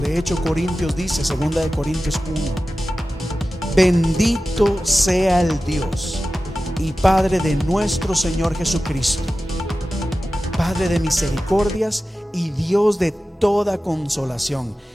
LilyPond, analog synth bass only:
\new Staff \with { instrumentName = "Analog synth bass" } { \clef bass \time 4/4 \key e \phrygian \tempo 4 = 143 r16 e,,16 f,,16 e,,16 r16 e,,16 e,,16 e,,16 r16 e,,16 e,,16 e,,16 r16 e,,16 e,,16 e,,16 | r16 e,,16 e,,16 e,,16 r16 e,,16 e,,16 f,,16 r16 e,,16 e,,16 e,,16 r16 b,,16 b,,16 b,,16 | r16 e,,16 f,,16 e,,16 r16 e,,16 e,,16 e,,16 r16 e,,16 e,,16 e,,16 r16 e,,16 e,,16 e,,16 | r16 e,,16 e,,16 e,,16 r16 e,,16 e,,16 f,,16 r16 e,,16 e,,16 e,,16 r16 f,,16 e,,16 e,,16 |
r16 e,,16 f,,16 e,,16 r16 e,,16 e,,16 e,,16 r16 e,,16 e,,16 e,,16 r16 e,,16 e,,16 e,,16 | r16 e,,16 e,,16 e,,16 r16 e,,16 e,,16 f,,16 r16 e,,16 e,,16 e,,16 r16 b,,16 b,,16 b,,16 | r16 e,,16 f,,16 e,,16 r16 e,,16 e,,16 e,,16 r16 e,,16 e,,16 e,,16 r16 e,,16 e,,16 e,,16 | }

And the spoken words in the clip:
De hecho, Corintios dice, segunda de Corintios 1, bendito sea el Dios y Padre de nuestro Señor Jesucristo, Padre de misericordias y Dios de toda consolación,